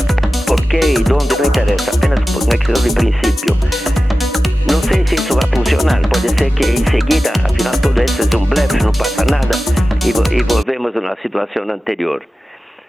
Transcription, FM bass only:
0.23 0.41 B1 loud
0.47 0.65 B1 loud
0.82 0.92 B1 medium
0.96 1.04 F#1 loud
1.44 1.52 B1 loud
1.93 2.00 C#2 medium
2.17 2.34 B1 loud
2.41 2.59 B1 loud
2.75 2.86 B1 medium
2.89 2.97 F#1 loud
3.24 3.34 B1 medium
3.62 3.70 D2 medium
3.86 3.94 A1 medium
4.10 4.28 B1 loud
4.34 4.52 B1 medium
4.69 4.80 B1 medium
4.83 4.91 F#1 loud
5.31 5.39 B1 loud
5.66 5.76 D2 loud
5.80 5.97 D2 loud
6.04 6.21 B1 loud
6.28 6.46 B1 loud
6.63 6.73 B1 loud
6.77 6.84 F#1 loud
7.11 7.22 B1 medium
7.49 7.57 D2 medium
7.73 7.81 A1 medium
7.97 8.15 B1 loud
8.22 8.39 B1 medium
8.56 8.67 B1 medium
8.70 8.78 F#1 loud
9.18 9.26 B1 loud
9.67 9.75 C#2 medium
9.91 10.09 B1 loud
10.15 10.33 B1 medium
10.50 10.60 B1 loud

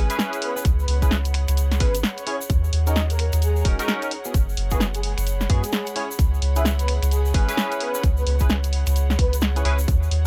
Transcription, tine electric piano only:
0.10 0.53 C#4 loud
0.10 0.53 E4 medium
0.10 0.53 G#4 medium
0.10 0.53 B4 loud
0.56 0.64 C#4 medium
0.56 0.64 E4 medium
0.56 0.64 G#4 medium
0.56 0.64 B4 medium
1.02 1.16 C#4 loud
1.02 1.16 E4 medium
1.02 1.16 G#4 medium
1.02 1.16 B4 loud
1.80 1.92 C#4 loud
1.80 1.92 E4 medium
1.80 1.92 G#4 medium
1.80 1.92 B4 loud
2.27 2.38 C#4 medium
2.27 2.38 E4 medium
2.27 2.38 G#4 medium
2.27 2.38 C#5 loud
2.87 3.01 C#4 medium
2.87 3.01 D#4 medium
2.87 3.01 F#4 medium
2.87 3.01 A#4 medium
3.65 3.77 C#4 loud
3.65 3.77 D#4 medium
3.65 3.77 F#4 medium
3.65 3.77 A#4 loud
3.79 4.10 C#4 loud
3.79 4.10 D#4 medium
3.79 4.10 F#4 medium
3.79 4.10 A#4 loud
4.25 4.33 B3 medium
4.25 4.33 E4 medium
4.25 4.33 F#4 medium
4.25 4.33 G#4 medium
4.71 4.85 B3 loud
4.71 4.85 E4 medium
4.71 4.85 F#4 medium
4.71 4.85 G#4 loud
5.50 5.62 B3 loud
5.50 5.62 E4 medium
5.50 5.62 F#4 medium
5.50 5.62 G#4 loud
5.96 6.08 C#4 medium
5.96 6.08 E4 medium
5.96 6.08 G#4 medium
5.96 6.08 C#5 loud
6.56 6.70 C#4 medium
6.56 6.70 E4 medium
6.56 6.70 G#4 medium
6.56 6.70 B4 loud
7.34 7.46 C#4 loud
7.34 7.46 E4 medium
7.34 7.46 G#4 loud
7.34 7.46 B4 loud
7.48 7.91 C#4 loud
7.48 7.91 E4 medium
7.48 7.91 G#4 medium
7.48 7.91 B4 loud
7.95 8.02 C#4 medium
7.95 8.02 E4 medium
7.95 8.02 G#4 medium
7.95 8.02 B4 medium
8.41 8.54 C#4 loud
8.41 8.54 E4 medium
8.41 8.54 G#4 medium
8.41 8.54 B4 loud
9.56 9.64 C#4 medium
9.56 9.64 E4 medium
9.56 9.64 G#4 medium
9.56 9.64 B4 medium
9.65 9.77 C#4 medium
9.65 9.77 E4 medium
9.65 9.77 G#4 medium
9.65 9.77 B4 loud

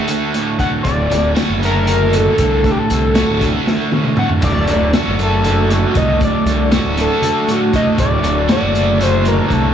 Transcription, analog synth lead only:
0.60 0.71 F#5 loud
0.83 1.32 D5 medium
1.65 2.17 A#4 loud
2.15 2.39 A4 medium
2.40 2.63 A4 medium
2.65 2.73 A4 medium
2.71 2.80 G4 medium
2.79 3.41 A4 medium
4.19 4.30 F#5 medium
4.44 4.91 D5 medium
5.23 5.74 A4 medium
5.73 5.98 F#4 medium
5.97 6.22 D#5 loud
6.24 6.70 D5 medium
7.01 7.53 A4 loud
7.51 7.75 F#4 medium
7.76 7.87 D#5 medium
8.00 8.46 D5 medium
8.52 8.98 D5 medium
9.03 9.29 C5 loud
9.28 9.54 A#4 medium
9.53 9.73 A4 medium

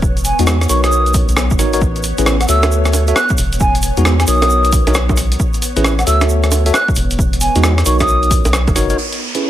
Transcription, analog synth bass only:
0.00 0.34 E1 loud
0.39 0.67 E2 medium
0.70 1.23 B1 medium
1.29 1.51 B1 medium
1.51 1.61 F#1 medium
1.59 2.13 A1 medium
2.18 2.46 A1 medium
2.49 3.13 D2 medium
3.38 3.92 E1 loud
3.97 4.25 E2 loud
4.28 4.81 B1 medium
4.87 5.37 B1 loud
5.77 6.04 A1 medium
6.07 6.71 D2 medium
6.96 7.50 E1 loud
7.56 7.83 E2 loud
7.86 8.40 B1 medium
8.45 8.67 B1 loud
8.68 8.74 F#1 medium
8.75 8.94 F#1 medium

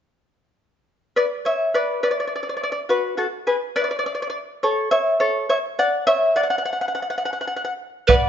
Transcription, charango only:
1.16 1.24 B4 medium
1.16 1.25 D5 medium
1.45 1.72 C#5 soft
1.45 1.73 E5 medium
1.74 2.01 B4 medium
1.74 2.02 D5 medium
2.03 2.10 B4 medium
2.03 2.10 D5 medium
2.11 2.18 D5 soft
2.20 2.26 D5 soft
2.28 2.34 D5 soft
2.36 2.42 D5 soft
2.43 2.48 D5 soft
2.49 2.56 D5 soft
2.57 2.62 D5 soft
2.64 2.71 D5 medium
2.72 2.79 D5 soft
2.89 3.16 F#4 medium
2.89 3.18 B4 medium
3.17 3.25 F#4 soft
3.17 3.26 A4 medium
3.47 3.55 G#4 medium
3.47 3.55 B4 medium
3.76 3.83 B4 medium
3.76 3.83 D5 medium
3.84 3.90 D5 soft
3.91 3.98 D5 medium
3.99 4.05 D5 soft
4.06 4.13 D5 medium
4.15 4.21 D5 soft
4.22 4.29 D5 medium
4.30 4.37 D5 medium
4.63 4.90 A4 medium
4.63 4.91 C#5 medium
4.91 5.19 C#5 medium
4.91 5.18 E5 medium
5.20 5.48 A4 medium
5.20 5.48 C#5 medium
5.49 5.57 C#5 medium
5.49 5.57 E5 medium
5.79 6.05 D5 medium
5.79 6.06 F#5 medium
6.07 6.34 C#5 medium
6.07 6.34 E5 medium
6.36 6.43 D5 medium
6.36 6.42 F#5 medium
6.43 6.49 F#5 soft
6.50 6.57 F#5 medium
6.58 6.64 F#5 soft
6.65 6.71 F#5 medium
6.73 6.80 F#5 soft
6.81 6.87 F#5 medium
6.88 6.94 F#5 soft
6.95 7.01 F#5 medium
7.02 7.09 F#5 soft
7.10 7.17 F#5 medium
7.18 7.24 F#5 soft
7.25 7.32 F#5 medium
7.33 7.40 F#5 soft
7.41 7.46 F#5 medium
7.47 7.55 F#5 soft
7.56 7.63 F#5 soft
7.65 7.72 F#5 soft
8.09 8.28 B4 medium
8.09 8.28 D5 medium
8.09 8.28 F#5 medium

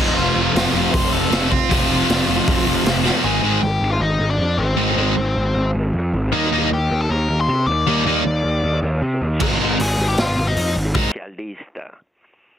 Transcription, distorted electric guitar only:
0.00 1.29 F2 loud
0.00 1.31 C3 medium
0.00 1.32 F3 loud
1.31 1.49 F2 medium
1.31 1.50 C3 medium
1.31 1.51 F3 medium
1.69 3.03 F2 medium
1.69 3.04 C3 loud
1.69 3.03 F3 loud
3.04 3.23 F2 medium
3.04 3.23 C3 medium
3.04 3.23 F3 medium
3.23 3.39 G#2 medium
3.23 3.40 D#3 medium
3.23 3.40 G#3 medium
3.43 3.59 G#2 medium
3.43 3.59 D#3 medium
3.43 3.59 G#3 medium
4.77 4.93 G#2 medium
4.77 4.93 D#3 medium
4.77 4.94 G#3 loud
4.96 5.12 G#2 medium
4.96 5.13 D#3 medium
4.96 5.13 G#3 medium
6.32 6.48 D#3 medium
6.32 6.48 A#3 loud
6.32 6.49 D#4 loud
6.52 6.67 D#3 medium
6.52 6.68 A#3 medium
6.52 6.68 D#4 loud
7.87 8.02 D#3 medium
7.87 8.03 A#3 medium
7.87 8.03 D#4 medium
8.06 8.21 D#3 medium
8.06 8.22 A#3 medium
8.06 8.22 D#4 medium
9.41 9.56 G#2 loud
9.41 9.57 D#3 medium
9.41 9.57 G#3 loud
9.61 9.76 G#2 medium
9.61 9.76 D#3 medium
9.61 9.77 G#3 medium
10.95 11.10 G#2 medium
10.95 11.11 D#3 medium
10.95 11.11 G#3 medium

